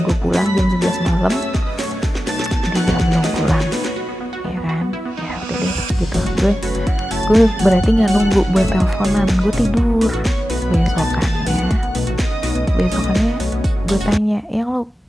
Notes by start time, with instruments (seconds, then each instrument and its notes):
Already playing: analog synth pad F#2 F#3 A3 C#5, synth texture A4 F#6, riser
0.09 analog synth pad B3, synth pluck A4, kick, snare, closed hi-hat
0.21 synth pluck C#4
0.33 synth pluck A3 C#4 F#4 C#5, soft synth lead B5, violin section B6, snare, open hi-hat
0.46 synth pluck A4, closed hi-hat
0.58 synth pluck C#4, kick, snare, closed hi-hat
0.70 synth pluck C#4
0.82 synth pluck A3 F#4 A4 C#5, soft synth lead A5, violin section A6, snare, open hi-hat
0.94 synth pluck C#4, closed hi-hat
1.06 synth pluck G#4, kick, snare, closed hi-hat
1.18 synth pluck C#4
1.30 synth pluck A3 F#4 G#4 C#5, soft synth lead E5, violin section E6, snare, open hi-hat
1.42 synth pluck C#4, closed hi-hat
1.54 synth pluck C#4, soft synth lead D#5, violin section D#6, kick, snare, closed hi-hat
1.67 synth pluck B4
1.79 synth pluck B2 A3 C#4 F#4 C#5, soft synth lead C#5, violin section C#6, snare, open hi-hat
1.91 synth pluck C#4, closed hi-hat
2.03 analog synth pad B2 F#3 A3 D#4 C#5, synth pluck A4, kick, snare, closed hi-hat
2.15 synth pluck B3, snare
2.27 synth pluck B2 A3 B3 D#4 B4, soft synth lead A5, violin section A6, snare, open hi-hat
2.39 synth pluck A4, snare, closed hi-hat
2.51 synth pluck B3, kick, snare, closed hi-hat
2.63 synth pluck B3, snare
2.75 synth pluck B2 A3 D#4 A4 B4, soft synth lead F#5, violin section F#6, snare, open hi-hat
2.88 synth pluck B3, snare, closed hi-hat
3.00 synth pluck G#4, kick, snare, closed hi-hat
3.12 synth pluck B3, snare
3.24 synth pluck B2 A3 D#4 G#4 B4, soft synth lead D#5, violin section D#6, snare, open hi-hat
3.36 synth pluck B3, snare, closed hi-hat
3.48 synth pluck B3, soft synth lead C#5, violin section C#6, kick, snare, closed hi-hat
3.60 synth pluck B4, snare
3.72 synth pluck B2 A3 B3 D#4 B4, soft synth lead B4, violin section B5, snare, open hi-hat
3.84 synth pluck B3, snare, closed hi-hat
3.96 synth pluck F#4
4.09 synth pluck B3
4.21 synth pluck B3
4.33 synth pluck F#4
4.45 synth pluck B3
4.57 synth pluck B3
4.69 synth pluck F#4
4.81 synth pluck B3
4.93 synth pluck E4, reverse cymbal
5.05 synth pluck B3
5.17 synth pluck D#4
5.30 synth pluck B3
5.42 synth pluck B3
5.54 synth pluck B3
5.66 synth pluck B3
5.78 synth pluck B3
5.90 analog synth pad F#3 A3 C#4, synth pluck F#4, kick, closed hi-hat, crash, impact
6.02 detuned saw bass F#1, synth pluck F#3
6.14 detuned saw bass F#1, synth pluck F#3 A3 F#4 C#5, open hi-hat
6.26 detuned saw bass E1, synth pluck F#4, closed hi-hat
6.38 synth pluck F#3, soft synth lead C#5, violin section C#6, kick, snare, closed hi-hat
6.51 synth pluck F#3
6.63 detuned saw bass F#1, synth pluck A3 F#4 C#5, soft synth lead B4, violin section B5, open hi-hat
6.75 detuned saw bass F#1, synth pluck F#3, closed hi-hat
6.87 synth pluck E4, soft synth lead F#5, violin section F#6, kick, closed hi-hat
6.99 detuned saw bass F#1, synth pluck F#3, finger snap
7.11 detuned saw bass F#1, synth pluck A3 E4 F#4 C#5, soft synth lead A5, violin section A6, open hi-hat
7.23 detuned saw bass F#1, synth pluck F#3, closed hi-hat
7.35 synth pluck F#3, violin section A6, kick, snare, closed hi-hat
7.47 synth pluck G#4
7.59 detuned saw bass F#1, synth pluck F#3 A3 F#4 C#5, soft synth lead F#5, violin section F#6, open hi-hat
7.71 detuned saw bass F#1, synth pluck F#3, closed hi-hat
7.83 analog synth pad D#4, synth pluck A4, kick, closed hi-hat
7.96 detuned saw bass F#1, synth pluck C#4
8.08 detuned saw bass F#1, synth pluck A3 C#4 F#4 C#5, soft synth lead F#5, violin section F#6, open hi-hat
8.20 detuned saw bass E1, synth pluck A4, closed hi-hat
8.32 synth pluck C#4, kick, snare, closed hi-hat
8.44 synth pluck C#4
8.56 detuned saw bass F#1, synth pluck A3 F#4 A4 C#5, soft synth lead E5, violin section E6, snare, open hi-hat
8.68 detuned saw bass F#1, synth pluck C#4, closed hi-hat
8.80 synth pluck G#4, soft synth lead D#5, violin section D#6, kick, closed hi-hat
8.92 detuned saw bass F#1, synth pluck C#4, finger snap
9.04 detuned saw bass F#1, synth pluck A3 F#4 G#4 C#5, soft synth lead C#5, violin section C#6, open hi-hat
9.17 detuned saw bass F#1, synth pluck C#4, closed hi-hat
9.28 synth pluck C#4, soft synth lead D#5, violin section D#6, kick, snare, closed hi-hat
9.41 synth pluck B4
9.53 detuned saw bass F#1, synth pluck B2 A3 C#4 F#4 C#5, open hi-hat
9.65 detuned saw bass F#1, synth pluck C#4, closed hi-hat
9.77 analog synth pad D#3 B3, synth pluck F#4, kick, closed hi-hat
9.89 detuned saw bass B1, synth pluck B3
10.01 detuned saw bass B1, synth pluck B2 A3 B3 D#4 B4, open hi-hat
10.13 detuned saw bass A1, synth pluck F#4, closed hi-hat
10.25 synth pluck B3, soft synth lead C#5, violin section C#6, kick, snare, closed hi-hat
10.38 synth pluck B3
10.50 detuned saw bass B1, synth pluck B2 A3 D#4 F#4 B4, soft synth lead B4, violin section B5, open hi-hat
10.62 detuned saw bass B1, synth pluck B3, closed hi-hat
10.74 synth pluck E4, soft synth lead F#5, violin section F#6, kick, closed hi-hat
10.86 detuned saw bass B1, synth pluck B3, finger snap
10.98 detuned saw bass B1, synth pluck B2 A3 D#4 B4, soft synth lead A5, violin section A6, open hi-hat
11.10 detuned saw bass B1, synth pluck B3, closed hi-hat
11.22 synth pluck B3, soft synth lead A5, violin section A6, kick, snare, closed hi-hat
11.34 synth pluck G#4
11.46 detuned saw bass B1, synth pluck B2 A3 B3 D#4 B4, soft synth lead F#5, violin section F#6, open hi-hat
11.59 detuned saw bass B1, synth pluck B3, closed hi-hat
11.71 analog synth pad C#4, synth pluck F#4, kick, closed hi-hat
11.83 detuned saw bass B1, synth pluck B3, closed hi-hat
11.95 detuned saw bass B1, synth pluck B2 A3 B3 D#4 B4, open hi-hat
12.07 detuned saw bass A1, synth pluck F#4, closed hi-hat
12.19 synth pluck B3, soft synth lead D#5, violin section D#6, kick, snare, closed hi-hat
12.31 synth pluck B3
12.43 detuned saw bass B1, synth pluck B2 A3 D#4 F#4 B4, snare, open hi-hat
12.55 detuned saw bass B1, synth pluck B3, closed hi-hat
12.67 synth pluck E4, soft synth lead D#5, violin section D#6, kick, closed hi-hat
12.80 detuned saw bass B1, synth pluck B3, finger snap
12.91 detuned saw bass B1, synth pluck B2 A3 C#4 D#4 C#5, open hi-hat
13.04 detuned saw bass B1, synth pluck B3, closed hi-hat
13.15 synth pluck B3, kick, snare, closed hi-hat
13.28 synth pluck B3
13.40 detuned saw bass B1, synth pluck A3 B3 F#4 C#5, open hi-hat
13.52 detuned saw bass B1, synth pluck B3, closed hi-hat
13.64 analog synth pad F#3, synth pluck F#4, kick, closed hi-hat, tambourine
13.76 detuned saw bass F#1, synth pluck F#3
13.88 detuned saw bass F#1, synth pluck F#3 A3 F#4 C#5, open hi-hat, ride, tambourine
14.01 detuned saw bass E1, synth pluck F#4, closed hi-hat, tambourine
14.12 synth pluck F#3, soft synth lead C#5, violin section C#6, kick, snare, closed hi-hat, tambourine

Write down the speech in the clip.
Gue pulang jam 11 malam dia belum pulang ya kan? Ya udah deh gitu. Gue gue berarti nggak nunggu buat teleponan gue tidur. Besokannya besokannya gue tanya yang lo